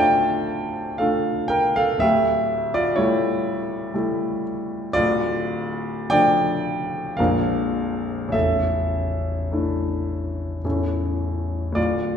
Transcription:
Already playing: D1 D2 A3 D4 F4 G4 C5 D5 E5 F5 G5 A5 A#5
0.98 A3 D4 F4 A4 F5
1.48 A#4 G5
1.76 A4 F5
1.98 D1 D2 G4 E5
2.74 F4 D5
2.96 G3 A3 E4 C#5
3.94 G3 A3 E4
4.93 D1 D2 F4 D5
6.10 F3 A3 D4 D5 G5
7.17 A#0 A#1 F3 A#3 D4 A#4 F5
8.28 A1
8.32 A0 A4 E5
9.52 A3 D4 E4
10.64 A0 A1 A3 C#4 E4
11.72 D2 D5
11.76 D1 F4

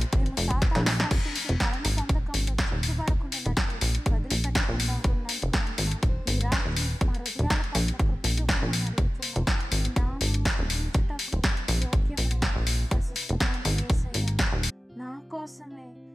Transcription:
0.01 closed hi-hat
0.13 G#1, kick, closed hi-hat
0.26 closed hi-hat
0.37 F1, open hi-hat
0.51 kick, closed hi-hat
0.62 kick, snare, closed hi-hat
0.75 A#1, snare, closed hi-hat
0.86 snare, open hi-hat
1.00 snare, closed hi-hat
1.11 F1, kick, closed hi-hat, crash
1.36 open hi-hat
1.49 F1, closed hi-hat
1.60 kick, snare, closed hi-hat
1.74 closed hi-hat
1.85 G#1, open hi-hat
1.98 closed hi-hat
2.09 D#1, kick, closed hi-hat
2.34 G#1, open hi-hat
2.47 closed hi-hat
2.58 kick, snare, closed hi-hat
2.72 D#1
2.83 open hi-hat
3.08 D#1, kick, closed hi-hat
3.32 open hi-hat
3.46 D#1, closed hi-hat
3.57 kick, snare, closed hi-hat
3.70 closed hi-hat
3.81 A#1, open hi-hat
3.95 closed hi-hat
4.06 G#1, kick, closed hi-hat
4.30 A#1, open hi-hat
4.44 closed hi-hat
4.55 kick, snare, closed hi-hat
4.69 A#1
4.80 open hi-hat
5.04 F1, kick, closed hi-hat
5.29 open hi-hat
5.42 F1, closed hi-hat
5.53 kick, snare, closed hi-hat
5.67 closed hi-hat
5.78 G#1, open hi-hat
5.91 closed hi-hat
6.03 D#1, kick, closed hi-hat
6.27 G#1, open hi-hat
6.41 closed hi-hat
6.52 kick, snare, closed hi-hat
6.65 D#1
6.76 open hi-hat
7.01 D#1, kick, closed hi-hat
7.14 closed hi-hat
7.26 open hi-hat
7.39 D#1, closed hi-hat
7.50 kick, snare, closed hi-hat
7.64 closed hi-hat
7.75 A#1, open hi-hat
7.88 closed hi-hat
7.99 G#1, kick, closed hi-hat
8.24 A#1, open hi-hat
8.37 closed hi-hat
8.49 kick, snare, closed hi-hat
8.62 A#1
8.73 open hi-hat
8.87 closed hi-hat
8.98 F1, kick, closed hi-hat
9.22 open hi-hat
9.36 F1, closed hi-hat
9.47 kick, snare, closed hi-hat
9.60 closed hi-hat
9.72 G#1, open hi-hat
9.85 closed hi-hat
9.96 D#1, kick, closed hi-hat
10.21 G#1, open hi-hat
10.34 closed hi-hat
10.45 kick, snare, closed hi-hat
10.59 D#1
10.70 open hi-hat
10.94 D#1, kick, closed hi-hat
11.19 open hi-hat
11.32 D#1, closed hi-hat
11.44 kick, snare, closed hi-hat
11.57 closed hi-hat
11.68 A#1, open hi-hat
11.82 closed hi-hat
11.93 G#1, kick, closed hi-hat
12.17 A#1, open hi-hat
12.31 closed hi-hat
12.42 kick, snare, closed hi-hat
12.56 A#1
12.67 open hi-hat
12.91 F1, kick, closed hi-hat
13.16 open hi-hat
13.29 F1, closed hi-hat
13.40 kick, snare, closed hi-hat
13.54 closed hi-hat
13.65 G#1, open hi-hat
13.78 closed hi-hat
13.90 D#1, kick, closed hi-hat
14.14 G#1, open hi-hat
14.28 closed hi-hat
14.39 kick, snare, closed hi-hat
14.52 D#1
14.63 open hi-hat

